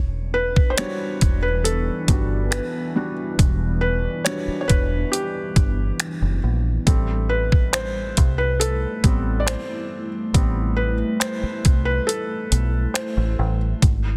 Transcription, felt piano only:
0.34 0.72 B4 medium
0.70 0.78 C5 medium
0.78 1.36 G3 medium
0.78 1.36 D4 soft
0.78 1.37 F#4 medium
0.78 1.45 C#5 loud
1.43 1.63 B4 medium
1.64 2.54 A4 medium
2.09 2.48 G3 soft
2.09 2.48 D4 soft
2.09 2.49 F#4 soft
2.51 3.13 B4 medium
2.96 4.24 G3 medium
2.96 4.25 D4 medium
2.96 4.25 F#4 medium
3.81 4.27 B4 medium
4.25 4.65 G3 soft
4.25 4.66 D4 soft
4.25 4.66 F#4 medium
4.25 4.59 C#5 loud
4.61 4.69 C#5 medium
4.68 5.09 B4 medium
5.12 6.39 G4 medium
6.87 9.03 G3 medium
6.87 10.31 A3 medium
6.87 9.04 C4 medium
7.29 7.75 B4 medium
7.73 8.35 C5 loud
8.38 8.61 B4 medium
8.60 9.43 A4 medium
9.04 9.44 G3 soft
9.04 9.44 B3 soft
9.04 9.44 C4 medium
9.40 9.47 D5 medium
9.47 10.08 C5 medium
10.34 10.92 G3 medium
10.34 10.93 B3 soft
10.34 10.93 C4 medium
10.77 11.18 B4 medium
11.20 11.88 C5 loud
11.85 12.08 B4 medium
12.07 12.97 A4 medium
12.94 13.56 C5 medium

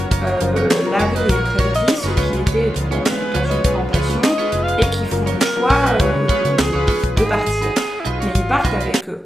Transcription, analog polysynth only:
1.29 1.42 F#4 loud
1.29 1.42 A#4 loud
1.29 1.42 C#5 loud
1.58 1.72 F#4 loud
1.58 1.72 A#4 loud
1.58 1.72 C#5 loud
2.03 2.45 F4 medium
2.03 2.44 G#4 loud
2.03 2.44 B4 loud
3.65 3.78 F4 loud
3.65 3.78 G#4 loud
3.65 3.78 B4 loud
3.94 4.07 F4 loud
3.94 4.07 G#4 loud
3.94 4.07 B4 loud
4.39 4.80 F4 loud
4.39 4.80 G#4 loud
4.39 4.80 B4 loud
6.00 6.13 F4 medium
6.00 6.13 G#4 medium
6.00 6.13 B4 loud
6.29 6.42 F4 loud
6.29 6.42 G#4 loud
6.29 6.42 B4 loud
6.74 7.15 F4 medium
6.74 7.15 G#4 loud
6.74 7.15 B4 loud

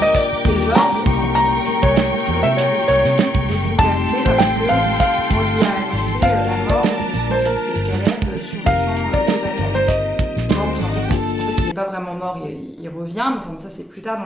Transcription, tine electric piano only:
0.00 0.41 A#3 medium
0.00 0.42 D4 medium
0.00 0.42 F4 medium
0.00 0.43 G4 medium
0.45 1.03 A#3 soft
0.45 1.06 D4 soft
0.45 1.06 F4 soft
0.45 0.53 F#4 soft
0.53 1.06 G4 medium
1.04 3.44 A#3 medium
1.04 3.45 C#4 medium
1.04 3.45 E4 medium
1.04 3.45 G4 medium
3.78 6.18 A3 medium
3.78 6.18 C4 medium
3.78 6.19 D#4 medium
3.78 6.19 G4 medium
6.21 8.62 A#3 medium
6.21 8.62 D4 medium
6.21 8.63 F4 medium
6.21 8.63 A5 medium
8.64 10.45 C4 medium
8.64 10.46 D#4 medium
8.64 10.46 G4 medium
8.64 10.47 A#4 medium
10.49 11.11 C4 medium
10.49 11.11 D#4 soft
10.49 11.11 F#4 soft
10.49 10.57 G#4 soft
10.57 11.14 A4 medium
11.09 11.71 A#3 medium
11.09 11.71 D4 medium
11.09 11.71 F4 medium
11.09 11.19 G4 medium
11.19 11.71 A4 medium

